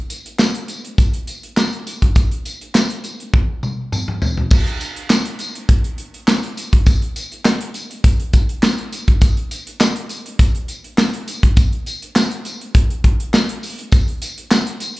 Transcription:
0.10 closed hi-hat, tambourine
0.26 closed hi-hat
0.39 snare, clap, tambourine
0.55 closed hi-hat
0.68 closed hi-hat, tambourine
0.85 closed hi-hat
0.98 kick, closed hi-hat, tambourine
1.14 closed hi-hat
1.27 closed hi-hat, tambourine
1.43 closed hi-hat
1.57 snare, clap, tambourine
1.72 closed hi-hat
1.87 closed hi-hat, tambourine
2.02 kick, closed hi-hat
2.15 kick, closed hi-hat, tambourine
2.31 closed hi-hat
2.45 closed hi-hat, tambourine
2.61 closed hi-hat
2.75 snare, clap, tambourine
2.90 closed hi-hat
3.04 closed hi-hat, tambourine
3.20 closed hi-hat
3.34 kick, high tom
3.63 mid tom, tambourine
3.92 mid tom, tambourine
4.08 mid tom
4.22 floor tom, tambourine
4.37 floor tom
4.51 kick, crash, tambourine
4.67 closed hi-hat
4.81 closed hi-hat, tambourine
4.96 closed hi-hat
5.10 snare, clap, tambourine
5.25 closed hi-hat
5.39 closed hi-hat, tambourine
5.55 closed hi-hat
5.69 kick, closed hi-hat
5.84 closed hi-hat
5.98 closed hi-hat
6.14 closed hi-hat
6.28 snare, clap, tambourine
6.43 closed hi-hat
6.57 closed hi-hat, tambourine
6.73 kick, closed hi-hat
6.86 kick, closed hi-hat, tambourine
7.02 closed hi-hat
7.16 closed hi-hat, tambourine
7.32 closed hi-hat
7.45 snare, clap, tambourine
7.61 closed hi-hat
7.74 closed hi-hat, tambourine
7.91 closed hi-hat
8.04 kick, closed hi-hat, tambourine
8.20 closed hi-hat
8.33 kick, closed hi-hat, tambourine
8.49 closed hi-hat
8.63 snare, clap, tambourine
8.78 closed hi-hat
8.93 closed hi-hat, tambourine
9.08 kick, closed hi-hat
9.21 kick, closed hi-hat, tambourine
9.37 closed hi-hat
9.51 closed hi-hat, tambourine
9.67 closed hi-hat
9.80 snare, clap, tambourine
9.96 closed hi-hat
10.09 closed hi-hat, tambourine
10.26 closed hi-hat
10.39 kick, closed hi-hat, tambourine
10.55 closed hi-hat
10.68 closed hi-hat, tambourine
10.84 closed hi-hat
10.98 snare, clap, tambourine
11.13 closed hi-hat
11.28 closed hi-hat, tambourine
11.43 kick, closed hi-hat
11.56 kick, closed hi-hat, tambourine
11.72 closed hi-hat
11.86 closed hi-hat, tambourine
12.02 closed hi-hat
12.16 snare, clap, tambourine
12.31 closed hi-hat
12.45 closed hi-hat, tambourine
12.61 closed hi-hat
12.75 kick, closed hi-hat
12.90 closed hi-hat
13.04 kick, closed hi-hat
13.20 closed hi-hat
13.34 snare, clap, tambourine
13.49 closed hi-hat
13.63 open hi-hat, tambourine
13.79 closed hi-hat
13.92 kick, closed hi-hat, tambourine
14.08 closed hi-hat
14.22 closed hi-hat, tambourine
14.38 closed hi-hat
14.51 snare, clap, tambourine
14.67 closed hi-hat
14.80 closed hi-hat, tambourine
14.97 closed hi-hat

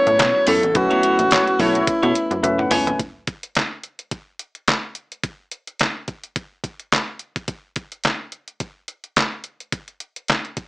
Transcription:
Already playing: C#3 F#3 A3 B3 C#4 E4 B4 C#5
0.07 A2, muted clean electric guitar stroke, closed hi-hat
0.19 B2, muted clean electric guitar stroke, snare, clap, closed hi-hat
0.35 muted clean electric guitar stroke
0.47 F#2 B3 E4 A4 C#5, open hi-hat
0.63 A1, muted clean electric guitar stroke, closed hi-hat
0.74 B1 A3 C#4 E4 F#4 B4, muted clean electric guitar stroke, kick, closed hi-hat
0.90 B3 E4 A4 C#5, closed hi-hat
1.03 B3 E4 A4 C#5, closed hi-hat
1.19 A#1, muted clean electric guitar stroke, closed hi-hat
1.31 A3 F#4 C#5, snare, clap, closed hi-hat
1.47 muted clean electric guitar stroke, closed hi-hat
1.59 B1 A3 B3 E4 F#4 A4 C#5, kick, open hi-hat
1.75 muted clean electric guitar stroke, closed hi-hat
1.87 B2, muted clean electric guitar stroke, kick, closed hi-hat
2.03 B2 B3 E4 A4 C#5, closed hi-hat
2.15 muted clean electric guitar stroke, closed hi-hat
2.31 F#2, muted clean electric guitar stroke, closed hi-hat
2.43 F#2 A3 C#4 E4 B4 E5, muted clean electric guitar stroke, closed hi-hat, high tom
2.59 F#5, muted clean electric guitar stroke, mid tom
2.71 C#2 B3 E4 A4 C#5 G#5, mid tom, open hi-hat
2.87 muted clean electric guitar stroke, closed hi-hat, floor tom
2.99 kick, closed hi-hat
3.27 kick, closed hi-hat
3.43 closed hi-hat
3.55 snare, clap, closed hi-hat
3.83 closed hi-hat
3.99 closed hi-hat
4.11 kick, closed hi-hat
4.39 closed hi-hat
4.55 closed hi-hat
4.68 snare, clap, closed hi-hat
4.95 closed hi-hat
5.12 closed hi-hat
5.24 kick, closed hi-hat
5.51 closed hi-hat
5.67 closed hi-hat
5.79 snare, clap, closed hi-hat
6.08 kick, closed hi-hat
6.24 closed hi-hat
6.36 kick, closed hi-hat
6.64 kick, closed hi-hat
6.80 closed hi-hat
6.92 snare, clap, closed hi-hat
7.19 closed hi-hat
7.36 kick, closed hi-hat
7.48 kick, closed hi-hat
7.76 kick, closed hi-hat
7.92 closed hi-hat
8.04 snare, clap, closed hi-hat
8.32 closed hi-hat
8.48 closed hi-hat
8.60 kick, closed hi-hat
8.88 closed hi-hat
9.04 closed hi-hat
9.16 snare, clap, closed hi-hat
9.44 closed hi-hat
9.60 closed hi-hat
9.72 kick, closed hi-hat
9.88 closed hi-hat
10.00 closed hi-hat
10.16 closed hi-hat
10.28 snare, clap, closed hi-hat
10.45 closed hi-hat
10.57 kick, closed hi-hat

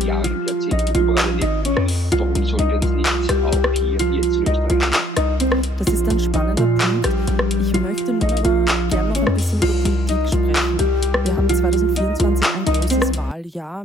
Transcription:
Already playing: A#1 G3 G4
0.01 closed hi-hat
0.24 F3 F4, closed hi-hat
0.48 closed hi-hat
0.71 A#1 D#4 D#5, closed hi-hat
0.79 closed hi-hat
0.87 closed hi-hat
0.95 A#1 F3 F4, closed hi-hat
1.18 clap, closed hi-hat
1.41 G#1 D#4 D#5, closed hi-hat
1.65 C#4 C#5, closed hi-hat
1.77 F2, cross-stick
1.88 open hi-hat
2.12 C2 F3 F4, closed hi-hat
2.35 C2, closed hi-hat
2.59 C2 D#4 D#5, closed hi-hat
2.82 C2 F3 F4, closed hi-hat
3.06 clap, closed hi-hat
3.29 C2 G3 G4, cross-stick, closed hi-hat
3.52 C2, closed hi-hat
3.64 cross-stick
3.76 closed hi-hat
3.99 F3 F4, closed hi-hat
4.23 closed hi-hat
4.46 C2 D#4 D#5, closed hi-hat
4.70 C2 F3 F4, closed hi-hat
4.81 clap
4.93 clap, closed hi-hat
5.16 C2 D#4 D#5, cross-stick, closed hi-hat
5.40 C4 C5, closed hi-hat
5.52 cross-stick
5.63 closed hi-hat
5.87 A#1 F3 F4, closed hi-hat
6.10 A#1, closed hi-hat
6.34 A#1 D#4 D#5, closed hi-hat
6.57 A#2 F3 F4, closed hi-hat
6.81 clap, closed hi-hat
7.04 A#1 G3 G4, cross-stick, closed hi-hat
7.27 A#1, closed hi-hat
7.39 cross-stick
7.51 closed hi-hat
7.74 F3 F4, closed hi-hat
7.98 closed hi-hat
8.21 A#1 D#4 D#5, closed hi-hat
8.29 closed hi-hat
8.37 closed hi-hat
8.45 A#1 F3 F4, closed hi-hat
8.68 clap, closed hi-hat
8.91 G#1 D#4 D#5, closed hi-hat
9.15 C#4 C#5, closed hi-hat
9.27 F2, cross-stick
9.38 open hi-hat
9.62 C2 F3 F4, closed hi-hat, crash
9.85 C2, closed hi-hat
10.09 D#4 D#5, closed hi-hat
10.32 C2 F3 F4, closed hi-hat
10.56 clap, closed hi-hat
10.79 C2 G3 G4, closed hi-hat
11.03 closed hi-hat
11.14 cross-stick
11.26 closed hi-hat
11.38 C2
11.49 F3 F4, closed hi-hat
11.73 closed hi-hat
11.96 D#4 D#5, closed hi-hat
12.20 C2 F3 F4, closed hi-hat
12.43 clap, closed hi-hat
12.66 C2 D#4 D#5, closed hi-hat
12.74 closed hi-hat
12.82 closed hi-hat
12.90 C4 C5, closed hi-hat
13.02 cross-stick
13.13 closed hi-hat

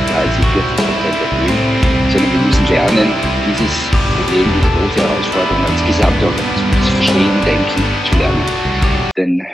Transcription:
Already playing: C3 E4
0.07 G3 C4 E4, ride
0.26 A1
0.42 C3 G3 C4 E4 F#4, kick, ride
0.77 G3 C4 E4, snare, ride
1.13 C3 G3 C4 E4, ride
1.32 C2
1.48 A2 G3 C4 E4, ride
1.83 C2 C3 G3 C4 E4, kick, ride
2.18 G3 C4 E4, ride
2.36 C3
2.52 C3 G3 C4 D4 E4, kick, ride
2.88 G3 C4 E4, snare, ride
3.23 C2 C3 G3 C4 E4, ride
3.58 D2 G3 C4 E4, ride
3.92 G1 G2 D3 G3 B3 D4 G4, kick, crash
4.28 G3 B3 D4, ride
4.46 E1
4.62 D3 G3 B3 D4 A4, kick, ride
4.97 G3 B3 D4 G4, snare, ride
5.32 D3 G3 B3 D4 E4, ride
5.51 G1
5.67 E2 G3 B3 D4, ride
6.02 G1 G2 D3 G3 B3 D4, kick, ride
6.38 G3 B3 D4, ride
6.56 G2
6.72 D3 G3 B3 C4 D4, kick, ride
7.07 G3 B3 D4, snare, ride
7.42 G1 D3 G3 B3 D4, ride
7.77 G1 G3 B3 D4, ride
8.12 F#1 F#3 A3 D4 F#4, kick, ride
8.47 A3 D4 F#4, ride
8.65 C2
8.82 F#3 A3 D4 F#4 G4, kick, ride

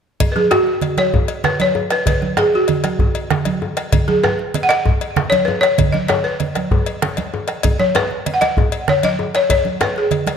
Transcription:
0.20 bombo low, cowbell, low conga, djembe bass
0.32 G#4 B4
0.36 bombo rim, high conga
0.51 F#4, bombo rim, cowbell, djembe slap, high conga, djembe tone
0.67 djembe slap, high conga
0.81 bombo rim, cowbell, low conga
0.97 C#5, bombo rim, cowbell, high conga
1.13 bombo low, high conga, djembe tone, djembe bass
1.28 cowbell
1.44 B4, bombo rim, djembe slap, low conga
1.60 C#5, bombo rim, cowbell, high conga
1.75 djembe tone
1.90 B4, bombo rim, cowbell
2.06 B4, bombo low, cowbell, djembe bass, low conga
2.22 bombo rim, high conga
2.37 G#4, bombo rim, cowbell, djembe slap, djembe tone
2.53 F#4, djembe slap, high conga
2.68 bombo rim, cowbell, low conga
2.84 bombo rim, cowbell, high conga
2.99 bombo low, high conga, djembe tone, djembe bass
3.15 cowbell
3.30 bombo rim, djembe slap, low conga
3.45 bombo rim, cowbell, high conga
3.62 djembe tone
3.77 bombo rim, cowbell, djembe slap
3.92 bombo low, cowbell, djembe bass, low conga
4.08 G#4, bombo rim, high conga
4.24 B4, bombo rim, djembe slap, djembe tone
4.39 djembe slap, high conga
4.54 bombo rim, cowbell, low conga
4.63 F#5
4.69 D#5, bombo rim, cowbell
4.85 bombo low, high conga, djembe tone, djembe bass
5.01 cowbell
5.16 bombo rim, djembe slap, low conga
5.30 C#5, bombo rim, cowbell, high conga
5.45 B4, djembe tone
5.61 C#5, bombo rim, cowbell, djembe slap
5.78 bombo low, cowbell, djembe slap, low conga, djembe bass
5.92 D#5, bombo rim, high conga
6.08 C#5, bombo rim, cowbell, djembe slap, djembe tone
6.24 B4, djembe slap
6.40 cowbell, low conga
6.55 bombo rim, cowbell, high conga
6.71 bombo rim, bombo low, djembe tone, djembe bass
6.86 cowbell, djembe slap
7.02 bombo rim, djembe slap, high conga, low conga
7.17 bombo rim, cowbell, djembe slap, high conga
7.33 bombo rim, djembe tone
7.48 bombo rim, cowbell, high conga
7.63 bombo low, cowbell, low conga, djembe bass
7.80 C#5, bombo rim, high conga
7.95 B4, bombo rim, cowbell, djembe slap, djembe tone
8.11 djembe slap, high conga
8.26 bombo rim, cowbell, low conga
8.34 F#5
8.41 D#5, bombo rim, cowbell, high conga
8.57 bombo low, high conga, djembe tone, djembe bass
8.72 cowbell
8.88 C#5, bombo rim, low conga
9.03 D#5, bombo rim, cowbell, high conga
9.19 djembe tone
9.35 C#5, bombo rim, cowbell, djembe slap
9.50 C#5, bombo low, cowbell, djembe bass, low conga
9.65 bombo rim, high conga
9.80 B4, bombo rim, cowbell, djembe slap, high conga, djembe tone
9.96 G#4, djembe slap, high conga
10.11 bombo rim, cowbell, low conga
10.27 bombo rim, cowbell, high conga

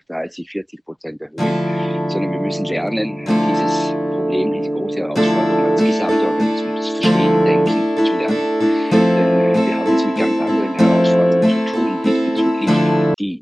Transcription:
1.38 D3 F3 A3 D4 E4
1.43 A4
3.26 D3 F3 A3 D4
3.30 E4 A4
5.16 D3 F3 A3 D4 E4 A4
5.78 A3 D4 E4 A4
6.09 A3 D4 E4 A4
6.40 A3 D4 E4 A4
7.03 D3 F3 A3 D4 E4 A4
7.66 A3 D4 E4 A4
7.97 A3 D4 E4 A4
8.28 A3 D4 E4 A4
8.60 A3 D4 E4 A4
8.91 F3 A3 C4 E4 A4
9.54 A3 C4 E4 A4
9.86 C4 E4 A4
10.16 A3 C4 E4 A4
10.47 C4 E4 A4
10.79 F3 A3 C4 E4 A4
11.42 A3 C4 E4 A4
11.73 C4 E4 A4
12.04 A3 C4 E4 A4
12.36 C4 E4 A4
12.67 D3 F3 A3 D4 E4 A4

